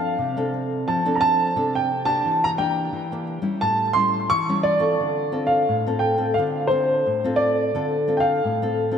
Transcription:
Already playing: F3 C4 D4 A4 F5
0.19 C3
0.37 C4 D4 A4
0.88 F3 A5
1.05 C4 D4 A4
1.15 A#5
1.21 A5
1.56 C3 C4 D4 A4
1.75 G5
2.05 A#3 D4 G4 A5
2.25 E3
2.44 A#5
2.58 A#3 D4 G4 G5
2.93 E3
3.12 A#3 D4 G4
3.42 G3 C#4 E4
3.61 A2 A5
3.93 G3 C#4 E4 C6
4.30 E3 C#6
4.49 G3 C#4 E4
4.63 D5
4.79 C4 F4 A4
5.00 D3
5.32 C4 F4 A4
5.47 F5
5.69 A2
5.87 C4 F4 A4
5.99 G5
6.18 C4 F4 A4
6.34 D3 C4 F5
6.38 F4 A4
6.67 C4 F4 C5
6.71 A4
7.06 A2
7.24 C4 F4 A4
7.36 D5
7.75 D3 C4 F4 A4
8.08 C4 F4 A4
8.17 F5 G5
8.44 A2
8.62 C4 F4 A4
8.91 C4 F4 A4

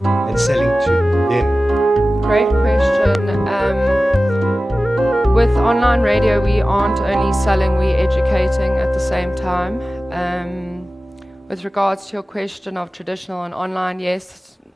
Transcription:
0.04 G3 C4 E4
0.32 A#1 A#4
0.47 C5
0.58 A#3 C#4 F4 C#5
0.86 F2 A#4
1.01 G#4
1.12 A#3 C#4 F4
1.28 G4
1.41 C#2 G#4
1.69 G#3 C#4 F4
1.96 G#1
2.23 G#3 C#4 F4
2.50 C2 A#4
2.65 C5
2.78 G3 C4 E4 C#5
3.05 G2 A#4
3.19 G#4
3.34 G3 C4 E4
3.60 C2 A#4
3.69 C#5
3.74 C5
3.86 G3 C4 E4 C#5
4.14 G2 C5
4.29 A#4
4.41 G3 C4 E4
4.70 A#1 A#4
4.77 G#4
4.85 A#4
4.97 A#3 C#4 F4 C5
5.13 A#4
5.25 B1 G4
5.40 G#4
5.55 A#3 C#4 E4
5.69 A#4
5.83 C2 C5
6.13 G1 G3 C4 E4
6.45 A#1
6.79 C2 G3 C4 E4
7.12 C2 G3 C4 C5
7.16 E4

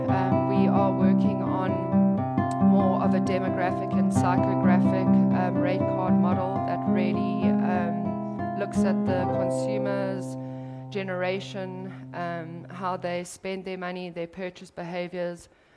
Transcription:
0.08 C3
0.32 E4
0.55 G3
0.76 E4
1.01 G3
1.24 E4
1.46 D4
1.68 E4
1.92 G3
2.17 C3
2.38 F4
2.61 G3
2.79 F4
3.03 G3
3.26 F4
3.47 E4
3.69 F4
3.92 G3
4.15 C3
4.37 E4
4.63 G3
4.85 E4
5.06 G3
5.31 E4
5.55 D4
5.80 E4
6.08 G3
6.32 C3
6.56 F4
6.86 G#3
7.14 F4
7.42 G#3
7.74 F4
8.05 E4
8.39 F4
8.75 G#3
9.07 C3
9.18 E4
9.23 G4
9.28 C5
9.34 E5

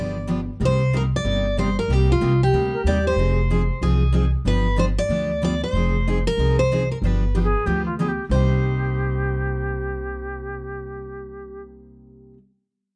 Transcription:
Already playing: G1 D3 F3 B3 D4 G4 D5
0.27 D3 F3 B3 D4 G4
0.60 C2 C3 G3 A#3 D#4 G4
0.65 C5
0.93 C3 G3 A#3 D#4 G4 A#4
1.16 D5
1.24 G1 C3 G3 A#3 D#4 G4
1.57 C3 G3 A#3 D#4 G4 C5
1.79 A#4
1.88 C2 C3 G3 A#3 D#4 G4
1.92 G4
2.12 F4
2.21 C2 C3 G3 A#3 D#4 G4
2.43 G4
2.52 D2 C3 G3 A#3 D#4 G4
2.73 A#4
2.84 D#2 C3 G3 A#3 D#4 G4 D5
3.07 C5
3.16 F1 F3 C4 D#4 G#4
3.50 F3 C4 D#4 G#4
3.81 C2 F3 C4 D#4 G#4
4.13 F3 C4 D#4 G#4
4.45 G1 D3 F3 B3 D4 G4 B4
4.76 D3 F3 B3 D4 G4 C5
4.98 D5
5.09 D2 D3 F3 B3 D4 G4
5.42 D3 F3 B3 D4 G4 D5
5.64 C5
5.73 F1 F3 C4 D#4 G#4
6.08 F3 C4 D#4 G#4
6.27 A#4
6.37 C2 F3 C4 D#4 G#4
6.59 C5
6.72 F3 C4 D#4 G#4
6.92 A#4
7.02 G1 D3 F3 B3 D4 G4 B4
7.34 D3 F3 B3 D4 G4
7.44 G#4
7.66 D2 D3 F3 B3 D4 G4
7.86 F4
7.98 D3 F3 B3 D4 G4 G#4
8.08 G4
8.29 C2 C3 G3 A#3 D#4 G4 C5
8.34 G4

